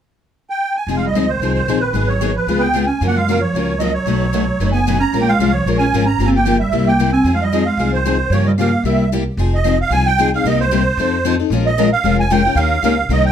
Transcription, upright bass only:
0.87 1.08 F1 medium
1.13 1.36 C#2 medium
1.40 1.63 C2 medium
1.66 1.89 A#1 medium
1.93 2.36 G#1 medium
2.47 2.90 C#2 medium
3.01 3.43 F#2 medium
3.54 3.96 C#2 medium
4.06 4.49 B1 medium
4.60 5.02 F#1 medium
5.13 5.34 A#1 medium
5.39 5.62 C2 medium
5.66 5.89 A#1 medium
5.92 6.15 G#1 medium
6.19 6.62 G1 medium
6.72 7.15 C2 medium
7.24 7.67 F2 medium
7.77 8.21 C2 medium
8.30 8.73 G2 medium
8.83 9.27 C2 medium
9.37 9.80 F1 medium
9.90 10.33 C2 medium
10.44 10.87 C2 medium
10.97 11.40 F2 medium
11.50 11.93 A#1 medium
12.04 12.46 F1 medium
12.55 12.77 D#2 medium
12.82 13.05 C#2 medium
13.09 13.31 C2 medium

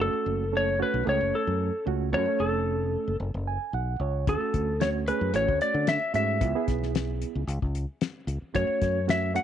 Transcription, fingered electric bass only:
0.00 0.11 F#1 medium
0.13 muted fingered electric bass stroke soft
0.26 0.82 F#1 medium
0.94 1.04 B1 medium
1.07 1.18 C#2 loud
1.21 1.31 F#1 medium
1.47 1.69 F#2 medium
1.87 2.14 C#2 medium
2.13 2.25 F#2 medium
2.40 2.95 F1 medium
3.08 3.18 F#1 medium
3.20 3.32 F#1 medium
3.34 3.56 F#1 medium
3.73 3.97 B1 medium
4.00 4.24 C#2 medium
4.27 4.39 D2 medium
4.54 5.09 D2 medium
5.21 5.31 F#2 medium
5.33 5.45 A1 medium
5.48 5.58 D2 medium
5.74 5.96 D3 medium
6.14 6.43 G#2 medium
6.41 6.53 C#2 medium
6.68 7.23 B1 medium
7.35 7.45 C#2 medium
7.47 7.59 C#2 medium
7.62 7.84 C#2 medium
8.27 8.39 C#2 medium
8.42 muted fingered electric bass stroke soft
8.54 8.66 F#2 medium
8.68 muted fingered electric bass stroke soft
8.82 9.37 F#2 medium

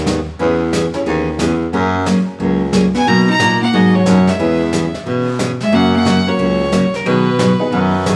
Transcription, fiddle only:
2.97 3.10 G#5 medium
3.08 3.29 A#5 loud
3.30 3.60 A#5 loud
3.63 3.76 F#5 medium
3.75 3.97 D#5 medium
3.95 4.30 C#5 medium
4.28 4.95 E5 medium
5.63 5.76 E5 medium
5.74 5.95 F#5 medium
5.96 6.30 F#5 loud
6.29 6.97 C#5 medium
6.95 7.09 A#4 medium
7.07 8.07 B4 medium

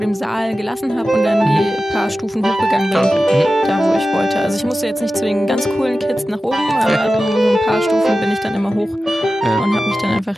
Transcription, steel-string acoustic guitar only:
0.00 0.51 C3 medium
0.00 0.37 G4 medium
0.38 1.06 G4 medium
0.53 1.02 C3 medium
0.89 1.40 E4 medium
1.05 1.53 C3 medium
1.05 1.58 G4 medium
1.41 1.92 E4 medium
1.58 2.06 C3 medium
1.58 2.43 G4 medium
1.93 2.07 E4 medium
2.09 2.56 G2 medium
2.43 3.11 G4 medium
2.59 3.07 G2 medium
2.94 3.03 C4 medium
3.03 3.45 D4 medium
3.11 3.59 G2 medium
3.11 3.28 E4 medium
3.28 4.13 G4 medium
3.47 3.63 D4 medium
3.62 4.10 G2 medium
3.62 3.98 D4 medium
3.98 4.48 D4 medium
4.14 4.61 G2 medium
4.48 5.00 D4 medium
4.64 5.12 G2 medium
5.00 5.48 D4 medium
5.14 5.62 G2 medium
5.14 5.64 G4 medium
5.49 5.58 C4 medium
5.58 5.99 D4 medium
5.65 6.13 G2 medium
5.65 6.15 G4 medium
6.01 6.15 D4 medium
6.17 6.64 D3 medium
6.51 8.18 D5 medium
6.68 7.15 D3 medium
7.04 7.18 A4 medium
7.19 7.66 D3 medium
7.19 7.52 A4 medium
7.53 8.18 A4 medium
7.69 8.17 D3 medium
8.21 8.68 C3 medium
8.56 9.06 E4 medium
8.71 9.19 C3 medium
9.07 9.56 E4 medium
9.23 9.70 C3 medium
9.23 10.19 G4 medium
9.58 10.19 E4 medium
9.74 10.06 B2 medium
10.07 10.19 A2 medium

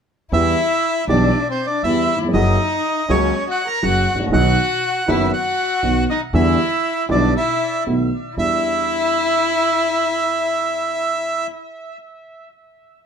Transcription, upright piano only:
0.32 0.53 E2 medium
0.32 0.54 E3 medium
0.32 0.54 G3 medium
0.32 0.54 B3 medium
0.32 0.54 G4 medium
1.09 1.30 B1 medium
1.09 1.30 B2 medium
1.09 1.29 E3 medium
1.09 1.30 G3 medium
1.09 1.30 B3 medium
1.09 1.30 G4 medium
1.85 2.06 E2 soft
1.85 2.05 E3 soft
1.85 2.05 G3 soft
1.85 2.06 B3 soft
1.85 2.06 G4 soft
2.16 2.22 D#2 soft
2.23 2.28 E2 medium
2.28 2.34 F2 medium
2.34 2.55 F#2 medium
2.34 2.55 C#3 medium
2.34 2.55 F#3 medium
2.34 2.55 A#3 medium
2.34 2.55 F#4 medium
3.09 3.30 C#2 medium
3.09 3.30 C#3 medium
3.09 3.30 F#3 medium
3.09 3.30 A#3 medium
3.09 3.30 F#4 medium
3.82 4.04 F#2 soft
3.82 4.04 C#3 soft
3.82 4.04 F#3 soft
3.82 4.04 A#3 soft
3.82 4.05 F#4 soft
4.16 4.22 G#1 soft
4.20 4.27 A1 medium
4.27 4.33 A#1 medium
4.32 4.54 B1 medium
4.32 4.54 B2 medium
4.32 4.54 D#3 medium
4.32 4.54 F#3 medium
4.32 4.54 B3 medium
4.32 4.54 F#4 medium
5.08 5.29 F#1 medium
5.08 5.29 F#2 medium
5.08 5.29 D#3 medium
5.08 5.29 F#3 medium
5.08 5.29 B3 medium
5.08 5.30 F#4 medium
5.83 6.04 B1 soft
5.83 6.04 B2 soft
5.83 6.04 D#3 soft
5.83 6.04 F#3 soft
5.83 6.04 B3 soft
5.83 6.04 F#4 soft
6.34 6.55 E2 medium
6.34 6.55 D3 medium
6.34 6.55 E3 medium
6.34 6.55 G3 medium
6.34 6.55 B3 medium
6.34 6.55 E4 medium
7.09 7.30 B1 medium
7.09 7.30 B2 medium
7.09 7.30 D3 medium
7.09 7.30 G3 medium
7.09 7.30 B3 medium
7.09 7.31 E4 medium
7.87 8.08 B1 soft
7.87 8.08 B2 soft
7.87 8.08 D#3 soft
7.87 8.08 A3 soft
7.87 8.08 B3 soft
7.87 8.08 F#4 soft
8.37 11.45 E2 soft
8.37 11.45 G3 soft
8.37 11.45 D4 soft
8.37 11.46 E4 medium

